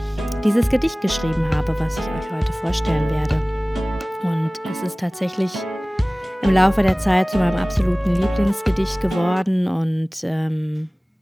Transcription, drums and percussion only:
0, 0, Header, 1, 2, 480
1, 0, Start_track
1, 0, Tempo, 893522
1, 1298, Time_signature, 4, 2, 24, 8
1, 5063, End_track
2, 0, Start_track
2, 0, Title_t, "Drums"
2, 100, Note_on_c, 9, 42, 70
2, 153, Note_off_c, 9, 42, 0
2, 232, Note_on_c, 9, 42, 49
2, 286, Note_off_c, 9, 42, 0
2, 334, Note_on_c, 9, 42, 74
2, 337, Note_on_c, 9, 36, 114
2, 387, Note_off_c, 9, 42, 0
2, 391, Note_off_c, 9, 36, 0
2, 578, Note_on_c, 9, 42, 62
2, 632, Note_off_c, 9, 42, 0
2, 714, Note_on_c, 9, 42, 47
2, 767, Note_off_c, 9, 42, 0
2, 818, Note_on_c, 9, 37, 105
2, 819, Note_on_c, 9, 36, 105
2, 820, Note_on_c, 9, 42, 84
2, 872, Note_off_c, 9, 37, 0
2, 873, Note_off_c, 9, 36, 0
2, 874, Note_off_c, 9, 42, 0
2, 954, Note_on_c, 9, 42, 43
2, 1007, Note_off_c, 9, 42, 0
2, 1060, Note_on_c, 9, 42, 68
2, 1113, Note_off_c, 9, 42, 0
2, 1193, Note_on_c, 9, 42, 43
2, 1246, Note_off_c, 9, 42, 0
2, 1296, Note_on_c, 9, 42, 84
2, 1298, Note_on_c, 9, 36, 114
2, 1350, Note_off_c, 9, 42, 0
2, 1352, Note_off_c, 9, 36, 0
2, 1431, Note_on_c, 9, 42, 54
2, 1484, Note_off_c, 9, 42, 0
2, 1538, Note_on_c, 9, 42, 79
2, 1592, Note_off_c, 9, 42, 0
2, 1776, Note_on_c, 9, 37, 109
2, 1778, Note_on_c, 9, 36, 101
2, 1778, Note_on_c, 9, 42, 72
2, 1830, Note_off_c, 9, 37, 0
2, 1831, Note_off_c, 9, 36, 0
2, 1832, Note_off_c, 9, 42, 0
2, 2017, Note_on_c, 9, 42, 68
2, 2071, Note_off_c, 9, 42, 0
2, 2150, Note_on_c, 9, 42, 47
2, 2152, Note_on_c, 9, 37, 60
2, 2204, Note_off_c, 9, 42, 0
2, 2206, Note_off_c, 9, 37, 0
2, 3217, Note_on_c, 9, 42, 98
2, 3218, Note_on_c, 9, 36, 125
2, 3271, Note_off_c, 9, 42, 0
2, 3272, Note_off_c, 9, 36, 0
2, 3352, Note_on_c, 9, 42, 56
2, 3406, Note_off_c, 9, 42, 0
2, 3460, Note_on_c, 9, 42, 82
2, 3514, Note_off_c, 9, 42, 0
2, 3697, Note_on_c, 9, 36, 112
2, 3697, Note_on_c, 9, 37, 108
2, 3699, Note_on_c, 9, 42, 80
2, 3751, Note_off_c, 9, 36, 0
2, 3751, Note_off_c, 9, 37, 0
2, 3752, Note_off_c, 9, 42, 0
2, 3937, Note_on_c, 9, 42, 69
2, 3991, Note_off_c, 9, 42, 0
2, 4069, Note_on_c, 9, 42, 52
2, 4123, Note_off_c, 9, 42, 0
2, 4169, Note_on_c, 9, 42, 87
2, 4175, Note_on_c, 9, 36, 127
2, 4223, Note_off_c, 9, 42, 0
2, 4229, Note_off_c, 9, 36, 0
2, 4416, Note_on_c, 9, 42, 69
2, 4469, Note_off_c, 9, 42, 0
2, 4551, Note_on_c, 9, 42, 53
2, 4605, Note_off_c, 9, 42, 0
2, 4654, Note_on_c, 9, 37, 111
2, 4656, Note_on_c, 9, 42, 99
2, 4657, Note_on_c, 9, 36, 116
2, 4708, Note_off_c, 9, 37, 0
2, 4710, Note_off_c, 9, 42, 0
2, 4711, Note_off_c, 9, 36, 0
2, 4789, Note_on_c, 9, 42, 49
2, 4843, Note_off_c, 9, 42, 0
2, 4897, Note_on_c, 9, 42, 74
2, 4951, Note_off_c, 9, 42, 0
2, 5031, Note_on_c, 9, 42, 47
2, 5063, Note_off_c, 9, 42, 0
2, 5063, End_track
0, 0, End_of_file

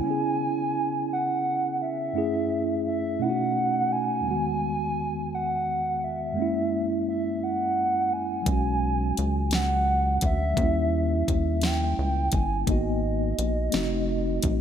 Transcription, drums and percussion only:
0, 0, Header, 1, 2, 480
1, 0, Start_track
1, 0, Tempo, 701754
1, 29, Time_signature, 6, 3, 24, 8
1, 9988, End_track
2, 0, Start_track
2, 0, Title_t, "Drums"
2, 5789, Note_on_c, 9, 36, 95
2, 5789, Note_on_c, 9, 42, 69
2, 5857, Note_off_c, 9, 42, 0
2, 5858, Note_off_c, 9, 36, 0
2, 6275, Note_on_c, 9, 42, 63
2, 6344, Note_off_c, 9, 42, 0
2, 6504, Note_on_c, 9, 42, 57
2, 6517, Note_on_c, 9, 38, 93
2, 6573, Note_off_c, 9, 42, 0
2, 6585, Note_off_c, 9, 38, 0
2, 6985, Note_on_c, 9, 42, 75
2, 6993, Note_on_c, 9, 36, 87
2, 7054, Note_off_c, 9, 42, 0
2, 7062, Note_off_c, 9, 36, 0
2, 7230, Note_on_c, 9, 36, 109
2, 7232, Note_on_c, 9, 42, 64
2, 7298, Note_off_c, 9, 36, 0
2, 7301, Note_off_c, 9, 42, 0
2, 7717, Note_on_c, 9, 36, 78
2, 7718, Note_on_c, 9, 42, 65
2, 7785, Note_off_c, 9, 36, 0
2, 7786, Note_off_c, 9, 42, 0
2, 7945, Note_on_c, 9, 42, 63
2, 7957, Note_on_c, 9, 38, 96
2, 8013, Note_off_c, 9, 42, 0
2, 8025, Note_off_c, 9, 38, 0
2, 8424, Note_on_c, 9, 42, 74
2, 8432, Note_on_c, 9, 36, 85
2, 8493, Note_off_c, 9, 42, 0
2, 8500, Note_off_c, 9, 36, 0
2, 8668, Note_on_c, 9, 36, 96
2, 8668, Note_on_c, 9, 42, 77
2, 8736, Note_off_c, 9, 36, 0
2, 8737, Note_off_c, 9, 42, 0
2, 9156, Note_on_c, 9, 42, 62
2, 9224, Note_off_c, 9, 42, 0
2, 9386, Note_on_c, 9, 42, 62
2, 9398, Note_on_c, 9, 38, 89
2, 9454, Note_off_c, 9, 42, 0
2, 9466, Note_off_c, 9, 38, 0
2, 9867, Note_on_c, 9, 42, 85
2, 9874, Note_on_c, 9, 36, 88
2, 9935, Note_off_c, 9, 42, 0
2, 9942, Note_off_c, 9, 36, 0
2, 9988, End_track
0, 0, End_of_file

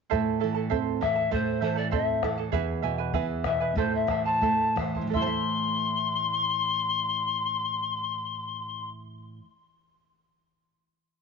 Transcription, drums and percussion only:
0, 0, Header, 1, 2, 480
1, 0, Start_track
1, 0, Key_signature, 0, "minor"
1, 0, Tempo, 604839
1, 82, Time_signature, 2, 2, 24, 8
1, 2482, Tempo, 645161
1, 3442, Tempo, 715137
1, 3922, Tempo, 743494
1, 7847, End_track
2, 0, Start_track
2, 0, Title_t, "Bombo"
2, 95, Note_on_c, 9, 43, 49
2, 174, Note_off_c, 9, 43, 0
2, 570, Note_on_c, 9, 43, 46
2, 649, Note_off_c, 9, 43, 0
2, 814, Note_on_c, 9, 37, 37
2, 814, Note_on_c, 9, 43, 38
2, 893, Note_off_c, 9, 37, 0
2, 893, Note_off_c, 9, 43, 0
2, 1053, Note_on_c, 9, 43, 49
2, 1132, Note_off_c, 9, 43, 0
2, 1529, Note_on_c, 9, 43, 55
2, 1609, Note_off_c, 9, 43, 0
2, 1769, Note_on_c, 9, 37, 45
2, 1769, Note_on_c, 9, 43, 46
2, 1848, Note_off_c, 9, 37, 0
2, 1848, Note_off_c, 9, 43, 0
2, 2005, Note_on_c, 9, 43, 61
2, 2084, Note_off_c, 9, 43, 0
2, 2484, Note_on_c, 9, 43, 60
2, 2559, Note_off_c, 9, 43, 0
2, 2716, Note_on_c, 9, 37, 45
2, 2716, Note_on_c, 9, 43, 45
2, 2791, Note_off_c, 9, 37, 0
2, 2791, Note_off_c, 9, 43, 0
2, 2956, Note_on_c, 9, 43, 67
2, 3030, Note_off_c, 9, 43, 0
2, 3193, Note_on_c, 9, 37, 43
2, 3193, Note_on_c, 9, 43, 45
2, 3267, Note_off_c, 9, 37, 0
2, 3267, Note_off_c, 9, 43, 0
2, 3443, Note_on_c, 9, 43, 47
2, 3510, Note_off_c, 9, 43, 0
2, 3680, Note_on_c, 9, 37, 40
2, 3680, Note_on_c, 9, 43, 41
2, 3747, Note_off_c, 9, 37, 0
2, 3747, Note_off_c, 9, 43, 0
2, 3805, Note_on_c, 9, 43, 31
2, 3872, Note_off_c, 9, 43, 0
2, 3930, Note_on_c, 9, 43, 54
2, 3994, Note_off_c, 9, 43, 0
2, 7847, End_track
0, 0, End_of_file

